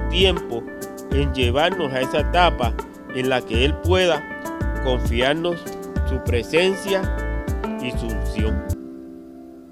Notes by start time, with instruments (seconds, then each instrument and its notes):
Already playing: analog synth bass A1, kora D4 E4 A4 D5
0.20 analog synth bass D2, kick, shaker
0.37 cross-stick, shaker
0.52 shaker
0.67 kora D5
0.81 kora G4, shaker
0.98 shaker
1.11 analog synth bass D2, kora D4, kick, shaker
1.42 analog synth bass F2, kick, shaker
1.58 shaker
1.72 kora A4, cross-stick, shaker
1.88 kora D5
2.02 kora E4, shaker
2.18 analog synth bass A1, kora D4, kick, shaker
2.33 kora A4, shaker
2.63 kick, shaker
2.79 cross-stick, shaker
2.94 shaker
3.09 kora D5
3.23 kora G4, shaker
3.40 shaker
3.54 analog synth bass D2, kora D4, kick, shaker
3.84 analog synth bass F2, shaker
4.01 shaker
4.14 kora A4, cross-stick, shaker
4.30 kora D5
4.45 kora E4, shaker
4.61 analog synth bass A1, kora D4, kick, shaker
4.75 kora A4, shaker
5.05 analog synth bass D2, kick, shaker
5.21 cross-stick, shaker
5.36 shaker
5.52 kora D5
5.66 kora G4, shaker
5.83 shaker
5.96 analog synth bass D2, kora D4, kick, shaker
6.26 analog synth bass F2, kick, shaker
6.43 shaker
6.57 kora A4, cross-stick, shaker
6.73 kora D5
6.87 kora E4, shaker
7.03 analog synth bass A1, kora D4, kick, shaker
7.17 kora A4, shaker
7.48 kora G4, kick, shaker
7.64 kora A3, cross-stick, shaker
7.79 shaker
7.94 analog synth bass A1, kora G4, kick
8.09 kora D5, shaker
8.25 shaker
8.39 analog synth bass D2, kora D4, kick, shaker
8.69 analog synth bass F2, shaker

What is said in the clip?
tiempo en llevarnos a esa etapa en la que Él pueda confiarnos su presencia y su unción.